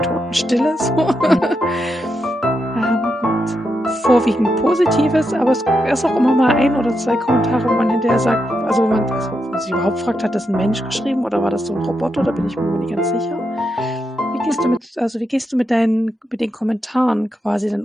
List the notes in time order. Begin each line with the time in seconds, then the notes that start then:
Already playing: F5
0.00 F2 F3 F4 C5
0.38 A3 C4 F4
0.59 A#4 A#5
0.80 C2 C3 A4 F5 A5
1.20 A3 C4 F4 C5 C6
1.42 A4 A5
1.61 F2 F3 C5 A5 C6
2.03 A3 C4 F4
2.23 D5 D6
2.43 C2 C3 E5 E6
2.83 A3 C4 F4 F5 F6
3.04 D5 D6
3.23 A1 A2 C#5 A5 C#6
3.64 G3 A3 E4
3.85 E5 E6
4.04 E2 E3 C#5 A5 C#6
4.45 G3 A3 E4 A4 A5
4.66 C#5 C#6
4.86 A1 A2 A4 E5 A5
5.27 G3 A3 E4
5.47 A4 A5
5.66 E2 E3 G4 E5 G5
6.07 G3 A3 E4 G#4 G#5
6.28 A4 A5
6.47 D2 D3 F4 D5 F5
6.88 F3 A3 F4
7.09 A#4 A#5
7.28 A1 A2 A4 F5 A5
7.68 F3 A3 F4 C5 C6
7.89 A4 A5
8.09 C2 C3 C5 C6
8.30 E5 E6
8.50 F3 A3 F4 D5 D6
8.70 C5 G5 C6
8.91 C2 C3
9.11 D5 D6
9.32 G3 C4 E4
9.53 E5 E6
9.72 F2 F3 F5 C6 F6
10.14 A3 C4 F4
10.54 C2 C3
10.94 A3 C4 F4
11.35 F2 F3
11.75 E2 E3
12.16 D2 D3
12.57 E2 E3
12.97 F3 A4 F5
13.38 A3 C4 F4
13.58 A#5
13.77 C3 A5
14.18 A3 C4 F4 C6
14.40 A5
14.58 F3 A4 C6